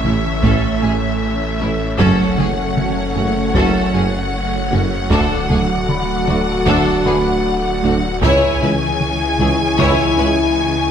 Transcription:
Already playing: A1 E3 A3 C#4 C#5 E5 B5
0.04 A1 A2 C#4 E4, taiko mid
0.42 A1 A2 A3 C#4 A4, taiko
0.82 A1 A2 A3 C#4 G#4 G#5
1.60 A1 A2 C#4 E4 A4
1.98 F#1 F#2 F#3 C#4 A4 C#5 F#5, taiko
2.37 F#1 F#2 A3 C#4 G#4, taiko mid
2.77 taiko mid
3.15 F#1 F#2 A3 C#4 F#4, taiko mid
3.55 F#1 F#2 F#3 C#4 F#4 A4 A6, taiko
3.94 F#1 F#2 C#4 F#4 G#4
4.71 F#1 F#2 C#4 F#4
5.10 D1 D2 D3 A3 D4 F#4 A4 D5, taiko
5.49 D2 F#3 D4 G#4, taiko mid
5.89 B5, taiko mid
6.27 D2 F#3 D4 F#4, taiko mid
6.66 D2 D3 D4 A4, taiko
7.05 D2 D4 G#4 B4 B5
7.83 D2 D4 F#4
8.22 C#2 C#3 E3 G#3 C#4 E4 G#4 C#5 G#5, taiko
8.61 C#2 E3 E4 B4, taiko mid
9.01 taiko mid
9.39 C#2 E3 E4 G#4, taiko mid
9.78 C#2 C#3 E4 C#5 C#6, taiko
10.17 C#2 C#4 E4 B4

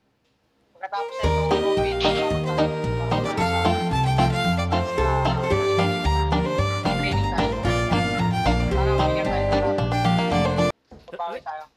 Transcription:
0.97 A#4
1.10 C5
1.23 D#2 D#3 A#4 D5
1.50 D#3 G3 A#3 D#4 G4 D#5
1.63 D#4 G4
1.77 A#1 A#2 G5
1.92 F5
2.03 D#3 G3 A#3 D#4 G4 F5
2.17 D#4 G4 D#5
2.30 D#2 D#3
2.45 C5
2.57 D#3 G3 A#3 D#4 G4 A#4
2.84 A#1 A#2
3.10 D#3 G3 A#3 D#4 G4 C5
3.24 D#4 G4 D5
3.30 A#4
3.37 F2 A4 F5
3.64 F3 A3 C4 F4 G5
3.78 C4 F4
3.91 C2 C3 A5
4.05 G5
4.18 F3 A3 C4 F4 G5
4.31 F5
4.44 F2
4.58 D5
4.70 F3 A3 C4 F4 C5
4.98 C2 C3 A4
5.25 F2 A3 C4 F4 A4
5.39 C5
5.43 A4
5.50 G2 G4 D5
5.77 F3 G3 A#3 D4 G4 F5
6.04 D2 D3 A#5
6.31 F3 G3 A#3 D4 G4 A#4
6.44 D4 G4 C5
6.58 G2 D5
6.84 F1 F3 G3 A#3 D4 G4 F5
6.98 D4 G4
7.11 G1 G2 A#5
7.38 A1 A2 G3 D4 A#4
7.52 C5
7.64 A#1 A#2 F4 D5
7.91 G1 F3 A#3 D4 F4 F5
8.04 D4 F4
8.18 A1 F2 A#5
8.32 G5
8.44 A#1 F3 A#3 D4 F4 F5
8.59 D5
8.71 C2 C3 G4 C5
8.98 D#3 G3 C4 D#4 G4
9.25 G1 G2 D4 G4
9.51 G3 A#3 D4 G4
9.65 D4 G4
9.78 A#1 A#2 D4
9.92 D4 G5
10.04 F3 A#3 D4 F4 G4 F5
10.19 A#3
10.31 F1 F2 D3 D5
10.45 D4 C5
10.57 F3 A#3 D4 F4 D5

